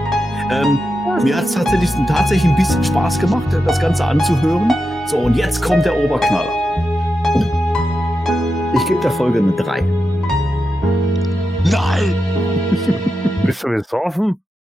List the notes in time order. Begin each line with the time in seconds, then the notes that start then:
Already playing: G#1 G#3 A#3 B3 G#4 G#5 B5
0.05 A#5
0.12 G#5
0.64 F#4 A#5
1.17 G#3 A#3 B3
1.66 A#1 G#5
2.16 C#2 G#5
2.69 F#1 D#3 F#3 B3 D#4
3.46 F#1
3.69 F#1 F#5
4.20 G#5
4.70 G#4 F#5
5.23 A#1
5.71 D#5
6.22 G#5
6.77 E2 E3
7.25 G#5
7.52 E2
7.75 E2 B5
8.26 E3 G#3 B3 G#5
8.76 B5
9.81 F#2
10.23 B5
10.30 C#2 A#5
10.82 F#2 E3 F#3 G#3 A#3 E4 A#4
11.58 F#2
11.84 F#2
12.35 E3 G#3 A#3
13.37 G#2